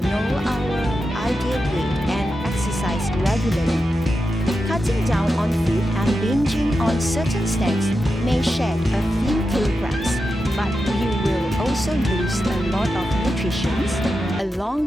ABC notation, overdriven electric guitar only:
X:1
M:4/4
L:1/8
Q:"Swing" 1/4=150
K:Amix
V:1 name="Overdriven electric guitar" clef=bass
[G,,D,G,B,D]4- [G,,D,G,B,D] [G,,D,G,B,D] [G,,D,G,B,D]2 | [D,F,A,D]4 [G,,D,G,B,D]4 | A,, E,3 A,,2 G, A,, | A,, E,3 A,,2 G, A,, |
A,, E,3 A,,2 G, A,, | A,, E,3 A,,2 G,,2 | [A,,E,] [A,,E,] [A,,F,] [A,,F,] [A,,G,] [A,,G,] [A,,G,] [A,,G,] | [A,,E,] [A,,E,] [A,,F,] [A,,F,] [A,,G,] [A,,G,] [A,,G,] [A,,G,] |
[A,,E,] [A,,E,] [A,,F,] [A,,F,] [A,,G,] [A,,G,] [A,,G,] [A,,G,] |]